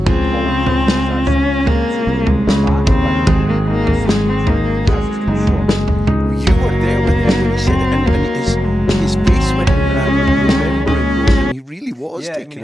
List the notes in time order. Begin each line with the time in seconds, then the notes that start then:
0.06 C#2 C#3 F3 G#3 C4 F4 G#4, kick, floor tom
0.46 C#3
0.66 floor tom
0.86 G#3 F4 G#4, snare
1.27 C#4, floor tom
1.65 G#3 A#3 C4, floor tom
1.70 F4 G#4
2.07 C2
2.26 G#3, floor tom
2.47 C#2 C#3, snare
2.67 floor tom
2.87 D#2 C#3 C4, kick, floor tom
3.26 G#1 G#2 D#3 F#3 G#3 C4 F#4 G#4, kick, floor tom
3.49 A#3
3.67 A#3 D#4
3.87 floor tom
4.06 F#3 G#3 C4 F#4 G#4, snare
4.29 C4
4.47 A#3 D#4, floor tom
4.85 F#3 G#3 C4, kick, floor tom
4.90 G#3 F#4 G#4
5.28 F#1 D#4
5.47 floor tom
5.68 G#3, snare
5.88 floor tom
6.07 C#2 D#4, floor tom
6.47 F#1 F#3 A#3 C#4 D#4 A#4, kick, floor tom
6.88 F#3
7.07 floor tom
7.27 F#3 D#4 A#4, snare
7.67 F#3 C4, floor tom
8.06 F#3 A#3, floor tom
8.10 D#4 A#4
8.46 F1 F#3
8.65 G#3
8.87 F#1 F#3, snare
9.26 G#1 F#3 C4, kick, floor tom
9.65 C#2 C#3 F3 G#3 C#4, kick, floor tom
9.69 D#4 G#4
10.07 G#3
10.28 floor tom
10.46 D#3 G#3 C#4 D#4, snare
10.51 G#4
10.86 G#3 C#4, floor tom
11.26 F3 G#3 C#4, kick, snare
11.31 D#4 G#4